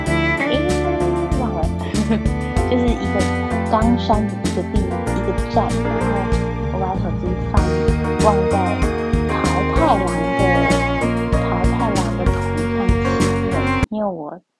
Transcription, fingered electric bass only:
0.07 D2
0.54 D2
0.70 D2
1.00 D2
1.32 D2
1.63 F2
1.95 D2
2.26 D2
2.57 F2
3.04 F2
3.19 F2
3.51 F2
3.82 F2
4.13 A2
4.44 F2
4.76 F2
5.07 A#1
5.54 A#1
5.70 A#1
6.01 A#1
6.32 A#1
6.64 D2
6.95 A#1
7.26 A#1
7.57 D#2
7.88 D#2
8.20 D#2
8.51 F#2
8.82 D#2
9.13 D#2
9.45 D#2
9.76 A#1
10.39 A#1
10.70 A#1
11.02 A#1
11.33 A#1
11.64 A#1
11.96 A#1
12.26 F#1
12.89 F#1
13.20 F#1
13.51 F#1

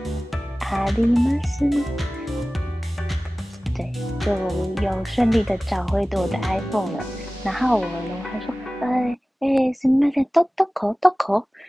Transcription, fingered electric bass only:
0.05 D2
0.33 C2
0.75 C2
1.16 E2
1.58 C2
1.86 C2
2.27 C2
2.42 C3
2.55 E2
2.98 E2
3.38 G2
3.66 B2
4.09 B1
4.49 D2
4.77 A1
5.20 A1
5.61 C#2
5.88 C#2
6.31 A2
6.99 G1

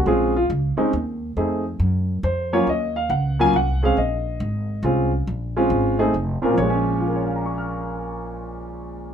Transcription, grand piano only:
0.06 G#3 C4 C#4 F4 G#4
0.36 F4
0.77 G#3 C4 C#4 D#4
1.37 A3 C4 D#4 G#4
2.24 C5
2.53 F#3 A#3 C#4 F4 C#5
2.69 D#5
2.96 F5
3.10 F#5
3.39 F#3 A#3 C#4 F4 G#5
3.56 F#5
3.82 G#3 C4 C#4 G#4 F5
3.98 D#5
4.84 G#3 C4 C#4 F4
5.56 G#3 C4 C#4 F4
5.99 A3 C4 D#4 G#4
6.42 A#2 C4 C#4 F4 A#4
6.53 F3
6.58 C#5
6.62 G#3
6.70 C#4
7.00 F4
7.08 A#4
7.16 C#5
7.25 F5
7.35 A#5
7.46 C#6
7.58 F6

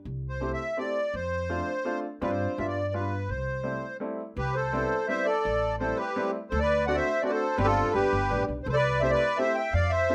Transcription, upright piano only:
0.40 A3 C4 E4 G4
0.77 A3 C4 E4 G4
1.49 A3 C4 D4 F4
1.84 A3 C4 D4 F4
2.21 G3 C4 D4 F4
2.58 G3 B3 D4 F4
2.94 G3 B3 D4 F4
3.63 G3 A3 C4 E4
4.00 G3 A3 C4 E4
4.73 G3 B3 C4 E4
5.08 G3 B3 C4 E4
5.80 G3 A3 C4 E4
6.16 G3 A3 C4 E4
6.87 A3 C4 D4 F#4
7.23 A3 C4 D4 F#4
7.58 G3 C4 D4 G4
7.94 G3 B3 D4 G4
8.30 G3 B3 D4 G4
9.02 A3 C4 E4 G4
9.38 A3 C4 E4 G4
10.09 A3 C4 D4 F4

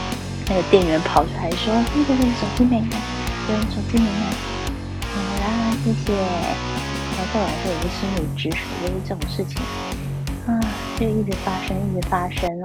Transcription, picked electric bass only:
0.12 F#1
0.47 G1
0.82 B1
1.16 F#1
1.52 A#1
1.87 F#1
2.22 F#1
2.58 F#1
2.91 B1
3.28 A#1
3.62 F#1
3.97 E2
4.31 F#1
4.67 F#1
5.02 A#1
5.38 F#1
5.71 F#1
6.07 G1
6.41 B1
6.76 C#2
7.11 D2
7.48 A#1
7.82 F#1
8.52 F#1
8.87 F#1
9.22 F#2
9.57 F#1
9.92 F#1
10.28 F#1
10.62 F#1
10.97 F#1
11.32 F#1
11.67 F#1
12.02 F#1
12.38 F#1

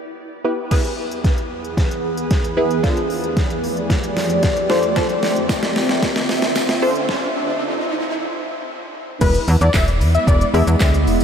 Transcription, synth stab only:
Already playing: B3 E4 G4 D5
0.44 B3 E4 G4 B4
0.71 B3 E4 G#4 B4
2.57 B3 E4 G#4 B4
2.83 D4 F4 A4 C5
4.70 D4 F4 A4 C5
4.96 D4 F4 A4 C5
6.82 D4 F4 A4 C5
9.21 G#3 B3 E4 G#4 B4
10.54 G#3 B3 E4 G#4 D5

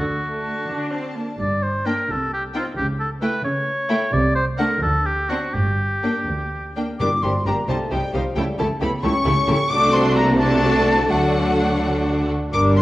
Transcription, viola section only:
0.21 A3
0.68 D4
0.92 C4
1.15 A#3
1.86 A#3
2.55 C4
3.22 A3
3.89 A3
4.58 A3
5.29 C4
6.03 A#3
6.76 A#3
7.00 G3 D4
7.23 G3 D4
7.46 G3 D4
7.69 G3 D#4
7.92 G3 D#4
8.14 G3 D#4
8.36 A3 E4
8.59 A3 E4
8.81 A3 E4
9.03 A3 E4
9.25 A3 E4
9.47 A3 E4
9.70 A3 D4
10.39 A3 D4
11.10 A3 D4
12.53 G3 D4

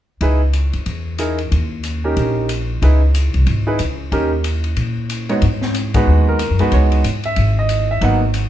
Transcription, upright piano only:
0.21 D#4 E4 G#4 B4
1.19 D#4 E4 G#4 A#4
2.04 C#4 D#4 G4 A#4
2.82 D#4 E4 G#4 B4
3.67 D#4 E4 G#4 B4
4.12 C#4 D#4 G4 A#4
5.29 G#2 B3 D#4 F#4 C#5
5.94 G#3 B3 D#4 F#4 B4
6.29 A#4
6.59 G#3 B3 D#4 F#4 B4
6.73 C#5
7.25 E5
7.59 D#5
7.91 E5
8.02 F#3 A#3 B3 D#4 F#5

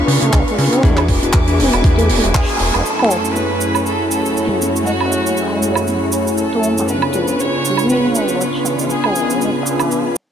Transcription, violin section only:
2.35 G#4
2.85 A4
3.35 B4
3.86 A4
4.11 A4
4.86 F#4
6.38 A4
6.89 B4
7.39 C#5
7.89 B4
8.15 B4
8.90 G#4

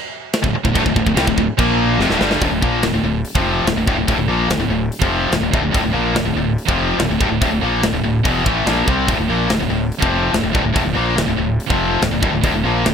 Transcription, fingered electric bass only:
0.44 D1
0.53 muted fingered electric bass stroke
0.65 D1
0.75 D1
0.86 D1
0.96 D1
1.06 D1
1.15 C2
1.27 D1
1.37 D1
1.58 A#1
1.99 F1
2.10 D1
2.20 G1
2.41 D1
2.52 D1
2.62 A#1
2.83 D1
2.93 D1
3.03 D1
3.35 F1
3.65 D1
3.75 D1
3.87 D1
3.96 D1
4.08 D1
4.17 D1
4.27 A#1
4.48 D1
4.57 D1
4.68 D1
5.01 F1
5.31 D1
5.41 D1
5.53 D1
5.62 D1
5.75 D1
5.84 D1
5.94 A#1
6.15 D1
6.25 D1
6.35 D1
6.68 F1
6.98 D1
7.09 D1
7.20 D1
7.30 D1
7.41 D1
7.51 D1
7.61 A#1
7.83 D1
7.92 D1
8.04 D1
8.25 E1
8.46 A1
8.66 A#1
8.87 C2
9.08 D1
9.18 D1
9.29 A#1
9.50 D1
9.60 D1
9.70 D1
10.02 F1
10.33 D1
10.44 D1
10.55 D1
10.64 D1
10.76 D1
10.85 D1
10.95 A#1
11.17 D1
11.27 D1
11.38 D1
11.70 F1
12.01 D1
12.11 D1
12.23 D1
12.32 D1
12.43 D1
12.53 D1
12.63 A#1
12.85 D1

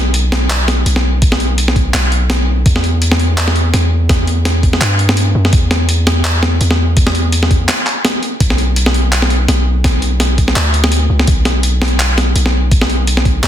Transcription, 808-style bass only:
Already playing: B1
0.86 B1
1.94 B1
2.66 E2
3.74 E2
4.81 G2
5.35 F#2
5.53 E2
6.61 E2
8.40 B1
9.48 B1
10.56 D2
11.10 C#2
11.28 B1
12.36 B1
13.43 B1

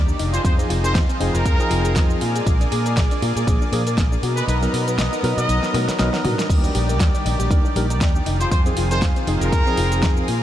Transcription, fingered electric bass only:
Already playing: D#2
0.20 F1
0.45 F2
0.70 F1
0.95 F2
1.20 F1
1.34 F1
1.45 F2
1.71 F1
1.96 F2
2.22 A#2
2.46 A#1
2.72 A#2
2.97 A#1
3.22 A#2
3.36 A#2
3.47 A#1
3.72 A#2
3.97 A#1
4.23 B2
4.48 B1
4.73 B2
4.98 B1
5.23 B2
5.37 B2
5.49 B1
5.74 B2
5.88 muted fingered electric bass stroke
5.99 B1
6.25 B2
6.50 D#2
6.75 A#1
7.00 D#2
7.26 A#1
7.39 A#1
7.50 D#2
7.76 A#1
8.01 D#2
8.26 F1
8.51 F2
8.77 F1
9.02 F2
9.27 F1
9.41 F1
9.52 F2
9.78 F1
10.03 F2
10.28 A#2

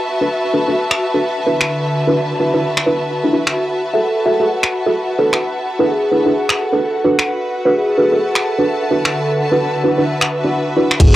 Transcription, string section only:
Already playing: F#4 B4 E5 A5
1.47 D3
5.19 F#4
7.25 B4 E5
7.90 A5
8.91 D3

